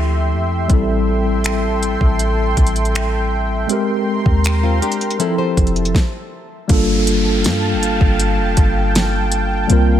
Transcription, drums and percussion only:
0.70 kick, closed hi-hat
1.44 finger snap, closed hi-hat
1.83 closed hi-hat
2.01 kick
2.19 closed hi-hat
2.57 kick, closed hi-hat
2.67 closed hi-hat
2.76 closed hi-hat
2.85 closed hi-hat
2.95 finger snap, closed hi-hat
3.69 closed hi-hat
4.26 kick
4.44 finger snap, closed hi-hat
4.82 closed hi-hat
4.92 closed hi-hat
5.01 closed hi-hat
5.11 closed hi-hat
5.20 closed hi-hat
5.57 kick, closed hi-hat
5.67 closed hi-hat
5.76 closed hi-hat
5.85 closed hi-hat
5.95 kick, snare
6.69 kick, closed hi-hat
7.07 closed hi-hat
7.44 snare, closed hi-hat
7.83 closed hi-hat
8.01 kick
8.19 closed hi-hat
8.57 kick, closed hi-hat
8.95 snare, closed hi-hat
9.32 closed hi-hat
9.70 closed hi-hat

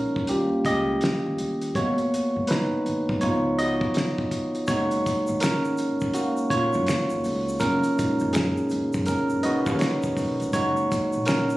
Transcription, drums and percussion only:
0.16 kick
0.27 closed hi-hat
0.65 kick, closed hi-hat
1.01 snare, closed hi-hat
1.38 closed hi-hat
1.61 closed hi-hat
1.75 kick, closed hi-hat
1.98 closed hi-hat
2.14 closed hi-hat
2.47 snare, closed hi-hat
2.86 closed hi-hat
3.09 kick
3.21 kick, closed hi-hat
3.59 closed hi-hat
3.81 kick
3.94 snare, closed hi-hat
4.18 kick
4.31 kick, closed hi-hat
4.55 closed hi-hat
4.67 kick, closed hi-hat, shaker
4.91 closed hi-hat, shaker
5.06 kick, closed hi-hat, shaker
5.27 shaker
5.40 finger snap, snare, closed hi-hat, shaker
5.65 shaker
5.77 closed hi-hat, shaker
6.00 kick, shaker
6.13 closed hi-hat, shaker
6.37 shaker
6.50 kick, closed hi-hat
6.73 shaker
6.87 finger snap, snare, closed hi-hat, shaker
7.10 shaker
7.24 open hi-hat, shaker
7.49 shaker
7.60 kick, closed hi-hat, shaker
7.83 closed hi-hat, shaker
7.99 kick, closed hi-hat, shaker
8.19 shaker
8.33 finger snap, snare, closed hi-hat, shaker
8.57 shaker
8.69 closed hi-hat, shaker
8.93 kick, shaker
9.06 kick, closed hi-hat, shaker
9.29 shaker
9.43 closed hi-hat
9.66 kick, shaker
9.79 finger snap, snare, closed hi-hat, shaker
10.03 kick, shaker
10.16 kick, open hi-hat, shaker
10.40 closed hi-hat, shaker
10.53 kick, closed hi-hat, shaker
10.77 shaker
10.92 kick, closed hi-hat, shaker
11.13 shaker
11.25 finger snap, snare, closed hi-hat, shaker
11.50 shaker

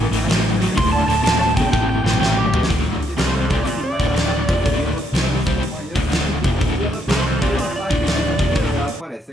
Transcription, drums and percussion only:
0.13 open hi-hat
0.30 snare, open hi-hat
0.62 open hi-hat
0.78 kick, open hi-hat
1.10 open hi-hat
1.26 snare, open hi-hat
1.57 kick, open hi-hat
1.73 kick
2.06 snare
2.13 mid tom
2.23 snare
2.54 floor tom
2.63 snare
2.70 kick, open hi-hat
3.02 open hi-hat
3.18 snare, open hi-hat
3.50 kick, open hi-hat
3.67 open hi-hat
4.00 kick, open hi-hat
4.16 snare, open hi-hat
4.49 kick, open hi-hat
4.66 kick, open hi-hat
4.98 open hi-hat
5.15 snare, open hi-hat
5.47 kick, open hi-hat
5.63 open hi-hat
5.96 kick, open hi-hat
6.12 snare, open hi-hat
6.44 kick, open hi-hat
6.61 kick, open hi-hat
6.93 open hi-hat
7.09 snare, open hi-hat
7.42 kick, open hi-hat
7.59 open hi-hat
7.91 kick, open hi-hat
8.07 snare, open hi-hat
8.39 kick, open hi-hat
8.55 kick, open hi-hat
8.88 open hi-hat

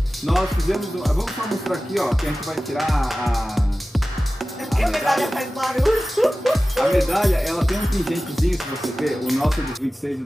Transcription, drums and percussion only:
0.06 tambourine
0.14 open hi-hat, tambourine
0.29 kick, tambourine
0.37 clap, closed hi-hat, tambourine
0.51 kick, closed hi-hat, tambourine
0.60 open hi-hat, tambourine
0.74 closed hi-hat, tambourine, high bongo
0.83 closed hi-hat, tambourine
0.97 tambourine
1.05 kick, open hi-hat, tambourine
1.20 closed hi-hat, tambourine
1.28 clap, tambourine
1.43 closed hi-hat, tambourine
1.51 open hi-hat, tambourine, high bongo
1.66 closed hi-hat, tambourine, high bongo
1.74 closed hi-hat, tambourine
1.89 tambourine
1.97 finger snap, open hi-hat, tambourine
2.12 kick, tambourine
2.20 clap, closed hi-hat, tambourine
2.35 closed hi-hat, tambourine
2.43 open hi-hat, tambourine
2.58 closed hi-hat, tambourine, high bongo
2.66 closed hi-hat, tambourine
2.80 finger snap, clap, tambourine
2.89 kick, open hi-hat, tambourine
3.03 closed hi-hat, tambourine
3.11 clap, tambourine
3.26 kick, closed hi-hat, tambourine
3.34 open hi-hat, tambourine
3.49 closed hi-hat, tambourine
3.57 kick, closed hi-hat, tambourine
3.72 tambourine
3.80 open hi-hat, tambourine
3.95 kick, tambourine
4.03 clap, closed hi-hat, tambourine
4.18 kick, closed hi-hat, tambourine
4.26 open hi-hat, tambourine
4.41 closed hi-hat, tambourine, high bongo
4.49 closed hi-hat, tambourine
4.64 tambourine
4.72 kick, open hi-hat, tambourine
4.86 closed hi-hat, tambourine
4.95 clap, tambourine
5.09 closed hi-hat, tambourine
5.17 open hi-hat, tambourine, high bongo
5.32 closed hi-hat, tambourine, high bongo
5.40 closed hi-hat, tambourine
5.55 tambourine
5.63 finger snap, open hi-hat, tambourine
5.78 kick, tambourine
5.86 clap, closed hi-hat, tambourine
6.01 closed hi-hat, tambourine
6.09 open hi-hat, tambourine
6.24 closed hi-hat, tambourine, high bongo
6.32 closed hi-hat, tambourine
6.47 finger snap, clap, tambourine
6.55 kick, open hi-hat, tambourine
6.70 closed hi-hat, tambourine
6.78 clap, tambourine
6.93 kick, closed hi-hat, tambourine
7.01 open hi-hat, tambourine
7.16 closed hi-hat, tambourine
7.24 kick, closed hi-hat, tambourine
7.38 tambourine
7.46 open hi-hat, tambourine
7.61 kick, tambourine
7.69 clap, closed hi-hat, tambourine
7.84 kick, closed hi-hat, tambourine
7.92 open hi-hat, tambourine
8.07 closed hi-hat, tambourine, high bongo
8.15 closed hi-hat, tambourine
8.30 tambourine
8.38 kick, open hi-hat, tambourine
8.53 closed hi-hat, tambourine
8.61 clap, tambourine
8.76 closed hi-hat, tambourine
8.84 open hi-hat, tambourine, high bongo
8.99 closed hi-hat, tambourine, high bongo
9.07 closed hi-hat, tambourine
9.21 tambourine
9.29 finger snap, open hi-hat, tambourine
9.44 kick, tambourine
9.52 clap, closed hi-hat, tambourine
9.67 closed hi-hat, tambourine

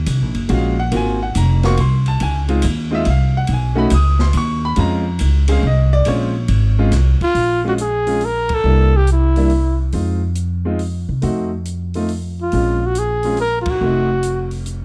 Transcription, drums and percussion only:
0.06 hi-hat pedal, ride
0.34 ride
0.49 ride
0.92 ride
1.35 hi-hat pedal, ride
1.63 snare, ride
1.77 ride
2.06 ride
2.20 ride
2.48 ride
2.62 hi-hat pedal, ride
3.05 ride
3.47 ride
3.90 hi-hat pedal, ride
4.19 snare
4.33 ride
4.76 ride
5.19 hi-hat pedal, ride
5.48 ride
6.05 ride
6.48 ride
6.92 snare, hi-hat pedal, ride
7.21 kick, ride
7.35 open hi-hat
7.78 closed hi-hat
8.07 open hi-hat
8.21 open hi-hat
8.49 kick, ride
9.07 closed hi-hat
9.36 open hi-hat
9.50 open hi-hat
9.92 open hi-hat
10.35 closed hi-hat
10.79 open hi-hat
11.22 open hi-hat
11.65 closed hi-hat
11.94 open hi-hat
12.09 open hi-hat
12.52 open hi-hat
12.95 closed hi-hat
13.23 open hi-hat
13.37 open hi-hat
13.66 kick, ride
14.23 closed hi-hat
14.51 open hi-hat
14.66 closed hi-hat

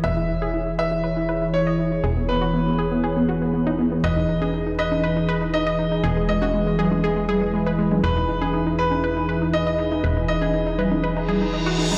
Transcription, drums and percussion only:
0.17 closed hi-hat
0.29 open hi-hat
0.54 closed hi-hat
0.67 closed hi-hat
1.29 open hi-hat
1.42 closed hi-hat
1.79 open hi-hat
1.92 closed hi-hat
2.17 closed hi-hat
2.29 open hi-hat
2.54 closed hi-hat
2.79 open hi-hat
3.04 closed hi-hat
3.17 closed hi-hat
3.29 open hi-hat
3.42 closed hi-hat
3.54 closed hi-hat
3.79 open hi-hat
3.92 closed hi-hat
4.29 open hi-hat
4.42 high conga
4.54 closed hi-hat
4.67 closed hi-hat
4.79 open hi-hat
4.92 closed hi-hat, high conga
5.29 open hi-hat
5.79 open hi-hat
6.04 closed hi-hat
6.17 closed hi-hat
6.29 open hi-hat
6.42 high conga
6.53 closed hi-hat
6.66 closed hi-hat
6.78 open hi-hat, low conga
6.91 closed hi-hat, high conga
7.16 closed hi-hat
7.28 open hi-hat, low conga
7.41 closed hi-hat
7.53 closed hi-hat
7.78 open hi-hat
7.91 closed hi-hat, high conga, low conga
8.17 closed hi-hat
8.29 open hi-hat
8.41 high conga
8.54 closed hi-hat
8.67 closed hi-hat
8.79 open hi-hat
8.91 high conga
9.04 closed hi-hat
9.17 closed hi-hat
9.29 open hi-hat
9.42 closed hi-hat
9.54 closed hi-hat
9.66 closed hi-hat
9.78 open hi-hat
9.92 closed hi-hat
10.03 closed hi-hat
10.16 closed hi-hat
10.28 open hi-hat
10.42 high conga
10.54 closed hi-hat
10.67 open hi-hat
10.79 open hi-hat, low conga
10.92 closed hi-hat, high conga
11.04 closed hi-hat
11.17 closed hi-hat
11.29 open hi-hat, low conga
11.54 closed hi-hat
11.67 closed hi-hat
11.79 open hi-hat
11.92 high conga, low conga

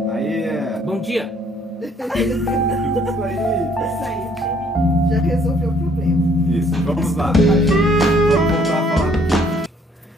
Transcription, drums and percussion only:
6.72 snare
6.87 high tom
7.02 mid tom
7.19 floor tom
7.34 kick, crash
7.67 kick, closed hi-hat
8.00 snare, clap, closed hi-hat
8.30 closed hi-hat
8.49 kick, snare
8.65 closed hi-hat
8.96 kick, closed hi-hat
9.14 kick
9.29 snare, clap, closed hi-hat
9.51 snare

